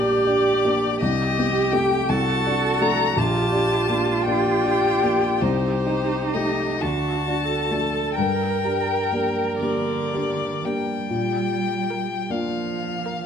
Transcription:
Already playing: A#1 A#3 D4 G4 D5
0.26 D4 G4
0.65 A#3 D4 G4
1.01 C2 G4 D#5
1.39 C4 G4
1.72 A3 C4 G4 G5
2.09 C2 F#4 A4 A5
2.46 D4 F#4
2.81 A3 D4 F#4 A#5
3.17 A#1 F4 G4 A5
3.52 D4 G4
3.89 A#3 D4 G4
4.25 A#3 D4 G4 G5
4.65 D4 G4
5.03 A#3 D4 G4
5.40 C2 D#4 G4 C5
5.86 D#4 G4
6.34 A3 D#4 G4 D#5
6.81 D2 D4 F#4 A5
7.28 D4 F#4
7.47 A4
7.71 A3 D4 F#4 A4
8.16 G2 A#4 G5
8.65 D4 G4
9.12 A#3 D4 G4
9.60 D3 A#3 D4 G4 D5
10.14 D4 G4
10.65 G3 A#3 D4 G4 G5
11.10 A#2
11.90 A#4
12.30 F3 A#3 D4 F4 F5
13.06 A#4

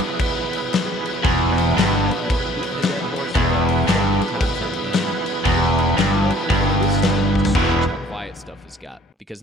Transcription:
Already playing: B3 E4 G#4 B4
0.20 kick, crash
0.53 crash
0.73 snare, crash
1.05 crash
1.23 E1 E2, kick, crash
1.58 crash
1.77 G1 G2, snare, crash
2.11 crash
2.30 kick, crash
2.63 crash
2.82 snare, crash
3.16 crash
3.35 E1 E2 B3 E4 G#4 B4, kick, crash
3.69 crash
3.88 G1 G2, snare, crash
4.21 crash
4.41 kick, crash
4.73 crash
4.93 snare, crash
5.26 crash
5.45 E1 E2, kick, crash
5.78 crash
5.98 G1 G2, snare, crash
6.30 crash
6.50 G1 G2, kick, crash
6.82 crash
7.02 snare, crash
7.35 kick
7.45 floor tom
7.54 E1 E2 B2 E3 B3 E4 G#4 B4, kick, crash

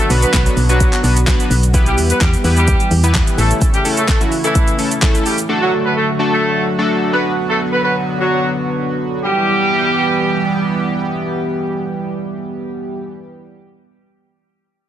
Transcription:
Already playing: D3 F#3 B3 F#4
0.10 B1 B3 D4 F#4 B4, open hi-hat, shaker
0.22 B3 B4, closed hi-hat, shaker
0.33 B1 B3 B4, kick, snare, clap, closed hi-hat, shaker
0.46 B3 D4 F#4 B4, closed hi-hat, shaker
0.57 B1, open hi-hat, shaker
0.69 F#3 B3 D4 F#4 B4, closed hi-hat, shaker
0.80 kick, closed hi-hat, shaker
0.93 clap, closed hi-hat, shaker
1.04 B1 B3 D4 F#4 B4, open hi-hat, shaker
1.17 closed hi-hat, shaker
1.27 B3 D4 F#4 B4, kick, snare, clap, closed hi-hat, shaker
1.40 closed hi-hat, shaker
1.50 B1, open hi-hat, shaker
1.63 closed hi-hat, shaker
1.74 E3 G3 B3 E4 G4 B4, kick, closed hi-hat, shaker
1.86 G3 G4, closed hi-hat, shaker
1.97 E2, open hi-hat, shaker
2.10 B3 B4, closed hi-hat, shaker
2.21 E2 G3 G4, kick, snare, clap, closed hi-hat, shaker
2.34 closed hi-hat, shaker
2.44 E2 B3 E4 G4 B4, open hi-hat, shaker
2.57 G3 G4, closed hi-hat, shaker
2.68 kick, closed hi-hat, shaker
2.80 closed hi-hat, shaker
2.91 E2, open hi-hat, shaker
3.03 B3 E4 G4 B4, closed hi-hat, shaker
3.14 kick, snare, clap, closed hi-hat, shaker
3.27 closed hi-hat, shaker
3.38 A1 C#3 A3 C#4 E4 A4, open hi-hat, shaker
3.51 closed hi-hat, shaker
3.61 kick, closed hi-hat, shaker
3.74 G3 G4, closed hi-hat, shaker
3.85 A3 C#4 E4 A4, open hi-hat, shaker
3.97 A3 A4, closed hi-hat, shaker
4.08 A3 A4, kick, snare, clap, closed hi-hat, shaker
4.21 A3 C#4 E4 F#4, closed hi-hat, shaker
4.32 open hi-hat, shaker
4.44 E3 A3 C#4 E4 A4, closed hi-hat, shaker
4.55 kick, closed hi-hat, shaker
4.68 closed hi-hat, shaker
4.78 A3 C#4 E4 A4, open hi-hat, shaker
4.91 closed hi-hat, shaker
5.02 A3 C#4 E4 A4, kick, snare, clap, closed hi-hat, shaker
5.15 closed hi-hat, shaker
5.26 G3 G4, open hi-hat, shaker
5.38 closed hi-hat, shaker
5.49 D3 F#3 A3 D4 F#4 A4
5.61 F#3 F#4
5.85 B3 B4
5.96 A3 A4
6.19 A3 D4 F#4 A4
6.32 A3 A4
6.78 A3 D4 F#4 A4
7.13 D3 B3 D4 F#4 B4
7.49 A3 A4
7.72 B3 B4
7.83 B3 B4
8.19 F#3 F#4
9.24 E3 G3 B3 G4

